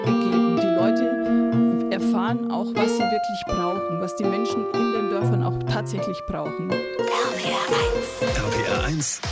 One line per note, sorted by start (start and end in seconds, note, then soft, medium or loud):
0.00 0.73 C3 medium
0.00 3.03 G3 soft
0.06 0.30 A#3 medium
0.06 0.30 G4 medium
0.32 0.55 A#3 medium
0.32 0.55 G4 medium
0.57 2.04 E4 loud
0.78 1.47 C3 medium
0.78 1.24 A#3 soft
1.26 1.52 A#3 soft
1.52 2.21 C3 medium
1.52 1.99 A#3 soft
2.00 2.74 A#3 medium
2.28 2.96 C3 medium
2.75 3.02 A#3 soft
2.75 3.00 A#4 medium
3.00 3.70 G2 medium
3.00 3.49 F5 medium
3.47 4.21 F4 soft
3.47 4.24 D5 loud
3.75 4.44 G2 medium
4.23 4.94 F4 soft
4.23 4.73 G4 medium
4.50 5.19 G2 medium
4.74 5.15 G4 loud
4.95 5.95 F4 soft
5.21 5.69 B2 medium
5.67 5.97 C3 medium
5.97 6.67 D3 medium
5.97 8.90 D5 soft
6.45 8.66 F#4 soft
6.70 7.40 D3 medium
6.70 6.97 C5 loud
6.99 7.23 A#4 medium
7.24 7.45 C5 medium
7.45 8.15 D3 medium
7.45 7.71 C5 medium
7.71 7.94 A#4 medium
7.95 8.20 C5 medium
8.21 8.90 D3 medium
8.21 8.46 C5 loud
8.47 8.70 A#4 medium
8.67 8.90 F#4 soft
8.67 8.90 C5 medium